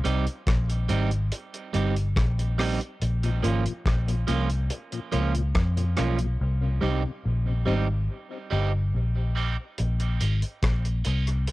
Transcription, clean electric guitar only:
0, 0, Header, 1, 2, 480
1, 0, Start_track
1, 0, Tempo, 846262
1, 1706, Time_signature, 4, 2, 24, 8
1, 6535, End_track
2, 0, Start_track
2, 0, Title_t, "Clean electric guitar"
2, 0, Program_c, 0, 27
2, 23, Note_on_c, 0, 55, 76
2, 26, Note_on_c, 0, 60, 89
2, 29, Note_on_c, 0, 63, 82
2, 31, Note_on_c, 0, 67, 84
2, 137, Note_off_c, 0, 55, 0
2, 138, Note_off_c, 0, 60, 0
2, 140, Note_off_c, 0, 63, 0
2, 141, Note_off_c, 0, 67, 0
2, 503, Note_on_c, 0, 55, 79
2, 507, Note_on_c, 0, 60, 86
2, 510, Note_on_c, 0, 63, 88
2, 512, Note_on_c, 0, 67, 97
2, 617, Note_off_c, 0, 55, 0
2, 619, Note_off_c, 0, 60, 0
2, 621, Note_off_c, 0, 63, 0
2, 622, Note_off_c, 0, 67, 0
2, 983, Note_on_c, 0, 55, 71
2, 986, Note_on_c, 0, 60, 79
2, 989, Note_on_c, 0, 63, 81
2, 993, Note_on_c, 0, 67, 83
2, 1097, Note_off_c, 0, 55, 0
2, 1099, Note_off_c, 0, 60, 0
2, 1101, Note_off_c, 0, 63, 0
2, 1102, Note_off_c, 0, 67, 0
2, 1465, Note_on_c, 0, 55, 88
2, 1469, Note_on_c, 0, 60, 83
2, 1472, Note_on_c, 0, 63, 85
2, 1474, Note_on_c, 0, 67, 81
2, 1579, Note_off_c, 0, 55, 0
2, 1580, Note_off_c, 0, 60, 0
2, 1582, Note_off_c, 0, 63, 0
2, 1583, Note_off_c, 0, 67, 0
2, 1944, Note_on_c, 0, 53, 78
2, 1948, Note_on_c, 0, 58, 80
2, 1951, Note_on_c, 0, 61, 76
2, 1954, Note_on_c, 0, 65, 89
2, 2058, Note_off_c, 0, 53, 0
2, 2060, Note_off_c, 0, 58, 0
2, 2062, Note_off_c, 0, 61, 0
2, 2063, Note_off_c, 0, 65, 0
2, 2423, Note_on_c, 0, 53, 93
2, 2427, Note_on_c, 0, 58, 99
2, 2430, Note_on_c, 0, 61, 94
2, 2434, Note_on_c, 0, 65, 103
2, 2538, Note_off_c, 0, 53, 0
2, 2540, Note_off_c, 0, 58, 0
2, 2542, Note_off_c, 0, 61, 0
2, 2543, Note_off_c, 0, 65, 0
2, 2903, Note_on_c, 0, 53, 78
2, 2906, Note_on_c, 0, 58, 86
2, 2909, Note_on_c, 0, 61, 79
2, 2912, Note_on_c, 0, 65, 88
2, 3018, Note_off_c, 0, 53, 0
2, 3020, Note_off_c, 0, 58, 0
2, 3021, Note_off_c, 0, 61, 0
2, 3023, Note_off_c, 0, 65, 0
2, 3385, Note_on_c, 0, 53, 82
2, 3389, Note_on_c, 0, 58, 79
2, 3391, Note_on_c, 0, 61, 83
2, 3394, Note_on_c, 0, 65, 95
2, 3499, Note_off_c, 0, 53, 0
2, 3501, Note_off_c, 0, 58, 0
2, 3503, Note_off_c, 0, 61, 0
2, 3504, Note_off_c, 0, 65, 0
2, 3863, Note_on_c, 0, 55, 76
2, 3867, Note_on_c, 0, 60, 76
2, 3870, Note_on_c, 0, 63, 92
2, 3873, Note_on_c, 0, 67, 88
2, 3979, Note_off_c, 0, 55, 0
2, 3980, Note_off_c, 0, 60, 0
2, 3982, Note_off_c, 0, 63, 0
2, 3984, Note_off_c, 0, 67, 0
2, 4343, Note_on_c, 0, 55, 87
2, 4348, Note_on_c, 0, 60, 84
2, 4351, Note_on_c, 0, 63, 88
2, 4354, Note_on_c, 0, 67, 83
2, 4459, Note_off_c, 0, 55, 0
2, 4461, Note_off_c, 0, 60, 0
2, 4462, Note_off_c, 0, 63, 0
2, 4464, Note_off_c, 0, 67, 0
2, 4824, Note_on_c, 0, 55, 92
2, 4829, Note_on_c, 0, 60, 90
2, 4832, Note_on_c, 0, 63, 95
2, 4835, Note_on_c, 0, 67, 87
2, 4939, Note_off_c, 0, 55, 0
2, 4941, Note_off_c, 0, 60, 0
2, 4943, Note_off_c, 0, 63, 0
2, 4944, Note_off_c, 0, 67, 0
2, 5305, Note_on_c, 0, 55, 89
2, 5309, Note_on_c, 0, 60, 79
2, 5312, Note_on_c, 0, 63, 88
2, 5314, Note_on_c, 0, 67, 96
2, 5419, Note_off_c, 0, 55, 0
2, 5421, Note_off_c, 0, 60, 0
2, 5423, Note_off_c, 0, 63, 0
2, 5424, Note_off_c, 0, 67, 0
2, 5787, Note_on_c, 0, 53, 88
2, 5790, Note_on_c, 0, 58, 89
2, 5793, Note_on_c, 0, 61, 97
2, 5797, Note_on_c, 0, 65, 91
2, 5900, Note_off_c, 0, 53, 0
2, 5902, Note_off_c, 0, 58, 0
2, 5903, Note_off_c, 0, 61, 0
2, 5905, Note_off_c, 0, 65, 0
2, 6265, Note_on_c, 0, 53, 94
2, 6270, Note_on_c, 0, 58, 104
2, 6272, Note_on_c, 0, 61, 102
2, 6275, Note_on_c, 0, 65, 112
2, 6379, Note_off_c, 0, 53, 0
2, 6381, Note_off_c, 0, 58, 0
2, 6383, Note_off_c, 0, 61, 0
2, 6384, Note_off_c, 0, 65, 0
2, 6535, End_track
0, 0, End_of_file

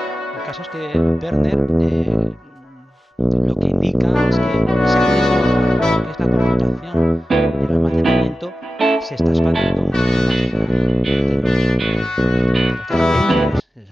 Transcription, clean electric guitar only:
0, 0, Header, 1, 3, 480
1, 0, Start_track
1, 0, Key_signature, 2, "minor"
1, 0, Tempo, 750000
1, 590, Time_signature, 4, 2, 24, 8
1, 8705, End_track
2, 0, Start_track
2, 0, Title_t, "Clean electric guitar"
2, 0, Program_c, 0, 27
2, 4674, Note_on_c, 0, 59, 84
2, 4677, Note_on_c, 0, 64, 87
2, 4680, Note_on_c, 0, 67, 76
2, 4684, Note_on_c, 0, 71, 75
2, 4761, Note_off_c, 0, 59, 0
2, 4762, Note_off_c, 0, 64, 0
2, 4764, Note_off_c, 0, 67, 0
2, 4766, Note_off_c, 0, 71, 0
2, 5149, Note_on_c, 0, 59, 85
2, 5152, Note_on_c, 0, 64, 86
2, 5156, Note_on_c, 0, 67, 80
2, 5159, Note_on_c, 0, 71, 77
2, 5238, Note_off_c, 0, 59, 0
2, 5240, Note_off_c, 0, 64, 0
2, 5241, Note_off_c, 0, 67, 0
2, 5243, Note_off_c, 0, 71, 0
2, 5627, Note_on_c, 0, 57, 83
2, 5634, Note_on_c, 0, 61, 76
2, 5634, Note_on_c, 0, 64, 80
2, 5637, Note_on_c, 0, 69, 90
2, 5717, Note_off_c, 0, 57, 0
2, 5721, Note_off_c, 0, 61, 0
2, 5721, Note_off_c, 0, 64, 0
2, 5722, Note_off_c, 0, 69, 0
2, 6107, Note_on_c, 0, 57, 70
2, 6113, Note_on_c, 0, 61, 77
2, 6115, Note_on_c, 0, 64, 76
2, 6117, Note_on_c, 0, 69, 78
2, 6197, Note_off_c, 0, 57, 0
2, 6200, Note_off_c, 0, 61, 0
2, 6201, Note_off_c, 0, 64, 0
2, 6202, Note_off_c, 0, 69, 0
2, 6588, Note_on_c, 0, 59, 91
2, 6591, Note_on_c, 0, 62, 84
2, 6596, Note_on_c, 0, 66, 88
2, 6598, Note_on_c, 0, 71, 81
2, 6677, Note_off_c, 0, 59, 0
2, 6679, Note_off_c, 0, 62, 0
2, 6681, Note_off_c, 0, 66, 0
2, 6682, Note_off_c, 0, 71, 0
2, 7067, Note_on_c, 0, 59, 68
2, 7071, Note_on_c, 0, 62, 72
2, 7074, Note_on_c, 0, 66, 71
2, 7078, Note_on_c, 0, 71, 78
2, 7157, Note_off_c, 0, 59, 0
2, 7159, Note_off_c, 0, 62, 0
2, 7160, Note_off_c, 0, 66, 0
2, 7162, Note_off_c, 0, 71, 0
2, 7547, Note_on_c, 0, 59, 82
2, 7549, Note_on_c, 0, 62, 81
2, 7551, Note_on_c, 0, 66, 72
2, 7555, Note_on_c, 0, 71, 82
2, 7636, Note_off_c, 0, 59, 0
2, 7638, Note_off_c, 0, 62, 0
2, 7639, Note_off_c, 0, 66, 0
2, 7640, Note_off_c, 0, 71, 0
2, 8026, Note_on_c, 0, 59, 76
2, 8031, Note_on_c, 0, 62, 78
2, 8033, Note_on_c, 0, 66, 76
2, 8036, Note_on_c, 0, 71, 83
2, 8116, Note_off_c, 0, 59, 0
2, 8118, Note_off_c, 0, 62, 0
2, 8120, Note_off_c, 0, 66, 0
2, 8121, Note_off_c, 0, 71, 0
2, 8503, Note_on_c, 0, 59, 76
2, 8507, Note_on_c, 0, 64, 90
2, 8511, Note_on_c, 0, 67, 95
2, 8514, Note_on_c, 0, 71, 94
2, 8594, Note_off_c, 0, 59, 0
2, 8596, Note_off_c, 0, 64, 0
2, 8598, Note_off_c, 0, 67, 0
2, 8599, Note_off_c, 0, 71, 0
2, 8705, End_track
3, 0, Start_track
3, 0, Title_t, "Muted clean electric guitar strokes"
3, 5772, Note_on_c, 9, 29, 38
3, 5836, Note_off_c, 9, 29, 0
3, 8705, End_track
0, 0, End_of_file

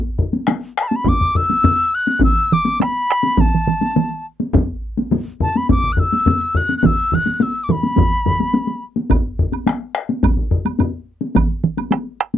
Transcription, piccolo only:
0, 0, Header, 1, 2, 480
1, 0, Start_track
1, 0, Tempo, 579151
1, 1840, Time_signature, 4, 2, 24, 8
1, 5666, Tempo, 565504
1, 10368, End_track
2, 0, Start_track
2, 0, Title_t, "Piccolo"
2, 0, Program_c, 0, 72
2, 661, Note_on_c, 0, 81, 79
2, 675, Note_on_c, 0, 83, 65
2, 687, Note_off_c, 0, 81, 0
2, 728, Note_on_c, 0, 81, 77
2, 740, Note_off_c, 0, 83, 0
2, 795, Note_on_c, 0, 83, 76
2, 807, Note_off_c, 0, 81, 0
2, 898, Note_on_c, 0, 86, 83
2, 910, Note_off_c, 0, 83, 0
2, 1131, Note_on_c, 0, 88, 95
2, 1144, Note_off_c, 0, 86, 0
2, 1614, Note_on_c, 0, 90, 92
2, 1626, Note_off_c, 0, 88, 0
2, 1847, Note_off_c, 0, 90, 0
2, 1860, Note_on_c, 0, 88, 88
2, 2099, Note_on_c, 0, 86, 85
2, 2111, Note_off_c, 0, 88, 0
2, 2330, Note_off_c, 0, 86, 0
2, 2342, Note_on_c, 0, 83, 86
2, 2822, Note_on_c, 0, 81, 75
2, 2835, Note_off_c, 0, 83, 0
2, 3531, Note_off_c, 0, 81, 0
2, 4496, Note_on_c, 0, 81, 82
2, 4618, Note_on_c, 0, 83, 78
2, 4630, Note_off_c, 0, 81, 0
2, 4725, Note_off_c, 0, 83, 0
2, 4735, Note_on_c, 0, 86, 87
2, 4910, Note_on_c, 0, 90, 67
2, 4923, Note_off_c, 0, 86, 0
2, 4968, Note_on_c, 0, 88, 99
2, 4981, Note_off_c, 0, 90, 0
2, 5443, Note_on_c, 0, 90, 88
2, 5456, Note_off_c, 0, 88, 0
2, 5613, Note_off_c, 0, 90, 0
2, 5618, Note_on_c, 0, 90, 65
2, 5684, Note_on_c, 0, 88, 93
2, 5696, Note_off_c, 0, 90, 0
2, 5930, Note_on_c, 0, 90, 89
2, 5943, Note_off_c, 0, 88, 0
2, 6092, Note_off_c, 0, 90, 0
2, 6092, Note_on_c, 0, 90, 59
2, 6166, Note_on_c, 0, 88, 84
2, 6179, Note_off_c, 0, 90, 0
2, 6346, Note_on_c, 0, 86, 55
2, 6359, Note_off_c, 0, 88, 0
2, 6412, Note_on_c, 0, 83, 79
2, 6424, Note_off_c, 0, 86, 0
2, 7366, Note_off_c, 0, 83, 0
2, 10368, End_track
0, 0, End_of_file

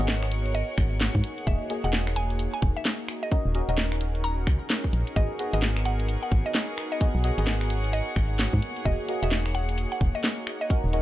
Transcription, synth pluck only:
0, 0, Header, 1, 2, 480
1, 0, Start_track
1, 0, Key_signature, 5, "minor"
1, 0, Tempo, 461538
1, 1529, Time_signature, 4, 2, 24, 8
1, 11460, End_track
2, 0, Start_track
2, 0, Title_t, "Synth pluck"
2, 0, Program_c, 0, 84
2, 568, Note_on_c, 0, 75, 98
2, 1454, Note_off_c, 0, 75, 0
2, 1527, Note_on_c, 0, 76, 100
2, 1742, Note_off_c, 0, 76, 0
2, 1916, Note_on_c, 0, 78, 96
2, 2114, Note_off_c, 0, 78, 0
2, 2248, Note_on_c, 0, 80, 96
2, 2463, Note_off_c, 0, 80, 0
2, 2636, Note_on_c, 0, 80, 91
2, 2751, Note_off_c, 0, 80, 0
2, 2876, Note_on_c, 0, 76, 95
2, 3143, Note_off_c, 0, 76, 0
2, 3357, Note_on_c, 0, 75, 97
2, 3555, Note_off_c, 0, 75, 0
2, 4410, Note_on_c, 0, 82, 100
2, 5295, Note_off_c, 0, 82, 0
2, 5369, Note_on_c, 0, 75, 104
2, 5583, Note_off_c, 0, 75, 0
2, 5757, Note_on_c, 0, 75, 93
2, 5955, Note_off_c, 0, 75, 0
2, 6089, Note_on_c, 0, 78, 97
2, 6303, Note_off_c, 0, 78, 0
2, 6475, Note_on_c, 0, 78, 89
2, 6590, Note_off_c, 0, 78, 0
2, 6716, Note_on_c, 0, 75, 95
2, 6983, Note_off_c, 0, 75, 0
2, 7195, Note_on_c, 0, 75, 97
2, 7394, Note_off_c, 0, 75, 0
2, 8249, Note_on_c, 0, 75, 97
2, 9134, Note_off_c, 0, 75, 0
2, 9208, Note_on_c, 0, 75, 101
2, 9422, Note_off_c, 0, 75, 0
2, 9595, Note_on_c, 0, 76, 96
2, 9794, Note_off_c, 0, 76, 0
2, 9928, Note_on_c, 0, 78, 98
2, 10142, Note_off_c, 0, 78, 0
2, 10315, Note_on_c, 0, 78, 92
2, 10430, Note_off_c, 0, 78, 0
2, 10555, Note_on_c, 0, 75, 93
2, 10823, Note_off_c, 0, 75, 0
2, 11036, Note_on_c, 0, 75, 95
2, 11234, Note_off_c, 0, 75, 0
2, 11460, End_track
0, 0, End_of_file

